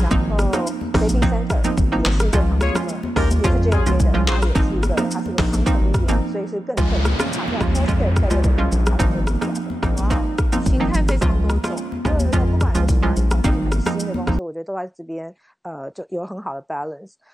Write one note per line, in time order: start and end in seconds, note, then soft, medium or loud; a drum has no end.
0.11 0.47 G#1 loud
0.11 0.29 F3 loud
0.11 0.29 A#3 medium
0.11 0.29 C4 medium
0.11 0.29 D#4 loud
0.11 kick loud
0.11 low conga medium
0.11 shaker medium
0.39 cross-stick medium
0.39 high conga medium
0.39 shaker medium
0.53 0.70 F3 medium
0.53 0.70 A#3 medium
0.53 0.70 C4 medium
0.53 0.70 D#4 medium
0.53 cross-stick loud
0.53 high conga medium
0.53 shaker medium
0.67 shaker medium
0.81 high conga medium
0.94 1.30 A#1 loud
0.94 1.12 F3 medium
0.94 1.12 A#3 medium
0.94 1.12 C4 medium
0.94 1.12 D#4 medium
0.94 kick medium
0.94 cross-stick loud
0.94 open hi-hat medium
0.94 shaker soft
1.09 high conga medium
1.09 shaker medium
1.22 1.40 F3 loud
1.22 1.40 A#3 medium
1.22 1.40 C4 medium
1.22 1.40 D#4 loud
1.22 kick loud
1.22 shaker medium
1.50 kick medium
1.50 cross-stick loud
1.50 shaker medium
1.64 1.81 F3 medium
1.64 1.81 A#3 medium
1.64 1.81 C4 medium
1.64 1.81 D#4 medium
1.64 high conga medium
1.64 shaker medium
1.77 2.01 G#1 loud
1.77 kick loud
1.77 low conga medium
1.77 shaker medium
1.92 2.09 F3 medium
1.92 2.09 A#3 medium
1.92 2.09 C4 medium
1.92 2.09 D#4 medium
2.05 2.29 G#1 medium
2.05 clap loud
2.05 low conga medium
2.05 shaker medium
2.20 cross-stick medium
2.20 shaker medium
2.33 2.69 C#2 loud
2.33 2.51 F3 medium
2.33 2.51 G#3 medium
2.33 2.51 C#4 medium
2.33 2.51 F4 loud
2.33 kick loud
2.33 low conga medium
2.33 shaker medium
2.61 2.73 F4 medium
2.61 2.73 G#4 medium
2.61 2.73 C#5 medium
2.61 cross-stick loud
2.61 high conga medium
2.61 shaker medium
2.75 2.92 F3 medium
2.75 2.92 G#3 medium
2.75 2.92 C#4 medium
2.75 2.93 F4 medium
2.75 cross-stick loud
2.75 high conga medium
2.75 shaker medium
2.89 shaker medium
3.03 high conga medium
3.16 3.40 D#2 loud
3.16 3.34 F3 medium
3.16 3.34 G#3 medium
3.16 3.34 C#4 medium
3.16 3.28 D#4 medium
3.16 3.34 F4 medium
3.16 3.28 G4 medium
3.16 3.28 A#4 medium
3.16 kick medium
3.16 cross-stick medium
3.16 open hi-hat medium
3.16 shaker soft
3.31 high conga medium
3.31 shaker medium
3.44 3.80 F2 loud
3.44 3.62 F3 medium
3.44 3.62 G#3 medium
3.44 3.62 C#4 medium
3.44 3.62 F4 loud
3.44 kick loud
3.44 shaker medium
3.72 3.84 C#4 medium
3.72 3.84 F4 medium
3.72 3.84 G#4 medium
3.72 kick medium
3.72 cross-stick loud
3.72 shaker medium
3.86 3.98 C#2 medium
3.86 4.03 F3 medium
3.86 4.03 G#3 medium
3.86 4.03 C#4 medium
3.86 4.04 F4 medium
3.86 high conga medium
3.86 shaker medium
4.00 4.29 C2 loud
4.00 kick loud
4.00 low conga medium
4.00 shaker medium
4.14 4.31 F3 medium
4.14 4.31 G#3 medium
4.14 4.31 C#4 medium
4.14 4.31 F4 medium
4.27 4.51 A#1 loud
4.27 4.36 F4 medium
4.27 4.36 G#4 medium
4.27 4.36 C5 loud
4.27 clap loud
4.27 low conga medium
4.27 shaker medium
4.42 cross-stick loud
4.42 shaker medium
4.55 4.91 G#1 loud
4.55 4.73 F3 loud
4.55 4.73 A#3 medium
4.55 4.73 C4 medium
4.55 4.73 D#4 loud
4.55 kick loud
4.55 low conga medium
4.55 shaker medium
4.83 cross-stick loud
4.83 high conga medium
4.83 shaker medium
4.97 5.14 F3 medium
4.97 5.14 A#3 medium
4.97 5.14 C4 medium
4.97 5.15 D#4 medium
4.97 cross-stick medium
4.97 high conga medium
4.97 shaker medium
5.11 shaker medium
5.26 high conga medium
5.38 5.62 A#1 loud
5.38 5.56 F3 medium
5.38 5.56 A#3 medium
5.38 5.56 C4 medium
5.38 5.56 D#4 medium
5.38 kick medium
5.38 cross-stick loud
5.38 clap loud
5.38 open hi-hat medium
5.38 shaker soft
5.53 high conga medium
5.53 shaker medium
5.66 5.84 F3 medium
5.66 5.84 A#3 medium
5.66 5.84 C4 medium
5.66 5.84 D#4 loud
5.66 kick loud
5.66 shaker medium
5.81 5.92 G#1 loud
5.94 kick medium
5.94 cross-stick medium
5.94 mid tom medium
5.94 shaker medium
6.08 6.20 G#1 loud
6.08 6.22 F3 medium
6.08 6.22 A#3 medium
6.08 6.22 C4 medium
6.08 6.22 D#4 medium
6.08 high conga medium
6.08 shaker medium
6.77 7.14 C#2 loud
6.77 6.95 F3 medium
6.77 6.95 G#3 medium
6.77 6.95 C#4 medium
6.77 6.96 F4 loud
6.77 kick loud
6.77 downlifter medium
6.77 low conga medium
6.77 shaker medium
7.05 cross-stick medium
7.05 high conga medium
7.05 shaker medium
7.19 7.37 F3 medium
7.19 7.37 G#3 medium
7.19 7.37 C#4 medium
7.19 7.37 F4 medium
7.19 cross-stick loud
7.19 high conga medium
7.19 shaker medium
7.33 shaker medium
7.48 high conga medium
7.60 7.84 D#2 loud
7.60 7.78 F3 medium
7.60 7.79 G#3 medium
7.60 7.79 C#4 medium
7.60 7.79 F4 medium
7.60 kick medium
7.60 cross-stick medium
7.60 shaker soft
7.75 high conga medium
7.75 shaker medium
7.88 8.25 F2 loud
7.88 8.06 F3 medium
7.88 8.06 G#3 medium
7.88 8.06 C#4 medium
7.88 8.06 F4 loud
7.88 kick medium
7.88 shaker medium
8.16 kick medium
8.16 cross-stick medium
8.16 shaker medium
8.30 8.42 C#2 medium
8.30 8.47 F3 medium
8.30 8.48 G#3 medium
8.30 8.48 C#4 medium
8.30 8.48 F4 medium
8.30 high conga medium
8.30 shaker medium
8.44 8.68 C2 loud
8.44 kick loud
8.44 low conga medium
8.44 shaker medium
8.58 8.75 F3 medium
8.58 8.75 G#3 medium
8.58 8.75 C#4 medium
8.58 8.76 F4 medium
8.72 8.96 A#1 loud
8.72 low conga medium
8.72 shaker soft
8.86 cross-stick medium
8.86 high conga medium
8.86 shaker medium
8.99 9.36 G#1 loud
8.99 9.17 F3 medium
8.99 9.17 A#3 medium
8.99 9.17 C4 medium
8.99 9.17 D#4 loud
8.99 kick loud
8.99 low conga medium
8.99 shaker medium
9.27 cross-stick loud
9.27 high conga medium
9.27 shaker medium
9.41 9.59 F3 medium
9.41 9.59 A#3 medium
9.41 9.59 C4 medium
9.41 9.59 D#4 medium
9.41 cross-stick medium
9.41 high conga medium
9.41 shaker medium
9.55 shaker medium
9.70 high conga medium
9.83 10.19 A#1 loud
9.83 10.01 F3 medium
9.83 10.01 A#3 medium
9.83 10.01 C4 medium
9.83 10.01 D#4 medium
9.83 kick medium
9.83 cross-stick medium
9.83 shaker soft
9.97 high conga medium
9.97 shaker medium
10.10 10.28 F3 medium
10.10 10.29 A#3 medium
10.10 10.29 C4 medium
10.10 10.29 D#4 loud
10.10 kick loud
10.10 shaker medium
10.38 kick medium
10.38 cross-stick medium
10.38 shaker medium
10.52 10.70 F3 medium
10.52 10.70 A#3 medium
10.52 10.70 C4 medium
10.52 10.70 D#4 medium
10.52 high conga medium
10.52 shaker medium
10.66 10.90 G#1 medium
10.66 kick loud
10.66 low conga medium
10.66 shaker medium
10.80 10.97 F3 medium
10.80 10.97 A#3 medium
10.80 10.98 C4 medium
10.80 10.98 D#4 medium
10.94 11.18 G#1 medium
10.94 low conga medium
10.94 shaker medium
11.08 cross-stick medium
11.08 high conga medium
11.08 shaker medium
11.21 11.58 C#2 loud
11.21 11.39 F3 medium
11.21 11.40 G#3 medium
11.21 11.40 C#4 medium
11.21 11.40 F4 loud
11.21 kick loud
11.21 low conga medium
11.21 shaker medium
11.50 cross-stick medium
11.50 high conga medium
11.50 shaker medium
11.64 11.81 F3 medium
11.64 11.81 G#3 medium
11.64 11.81 C#4 medium
11.64 11.81 F4 medium
11.64 cross-stick loud
11.64 high conga medium
11.64 shaker medium
11.77 shaker medium
11.92 high conga medium
12.05 12.29 D#2 loud
12.05 12.23 F3 medium
12.05 12.23 G#3 medium
12.05 12.23 C#4 medium
12.05 12.23 F4 medium
12.05 kick medium
12.05 cross-stick medium
12.05 shaker soft
12.20 high conga medium
12.20 shaker medium
12.33 12.69 F2 loud
12.33 12.51 F3 medium
12.33 12.51 G#3 medium
12.33 12.51 C#4 medium
12.33 12.51 F4 loud
12.33 kick loud
12.33 shaker medium
12.61 kick medium
12.61 cross-stick medium
12.61 shaker medium
12.75 12.87 C#2 loud
12.75 12.92 F3 medium
12.75 12.92 G#3 medium
12.75 12.92 C#4 medium
12.75 12.92 F4 medium
12.75 high conga medium
12.75 shaker medium
12.89 13.12 C2 loud
12.89 kick loud
12.89 low conga medium
12.89 shaker medium
13.03 13.20 F3 medium
13.03 13.20 G#3 medium
13.03 13.20 C#4 medium
13.03 13.20 F4 medium
13.16 13.40 A#1 medium
13.16 low conga medium
13.16 shaker soft
13.30 cross-stick medium
13.30 high conga medium
13.30 shaker medium
13.44 13.80 G#1 loud
13.44 13.62 F3 medium
13.44 13.62 A#3 medium
13.44 13.62 C4 medium
13.44 13.62 D#4 loud
13.44 kick loud
13.44 low conga medium
13.44 shaker medium
13.72 cross-stick medium
13.72 high conga medium
13.72 shaker medium
13.86 14.03 F3 medium
13.86 14.03 A#3 medium
13.86 14.03 C4 medium
13.86 14.03 D#4 medium
13.86 cross-stick medium
13.86 high conga medium
13.86 shaker medium
14.00 shaker medium
14.14 high conga medium
14.27 14.39 A#1 medium
14.27 14.39 F3 medium
14.27 14.39 A#3 medium
14.27 14.39 C4 medium
14.27 14.39 D#4 medium
14.27 kick medium
14.27 cross-stick medium
14.27 shaker soft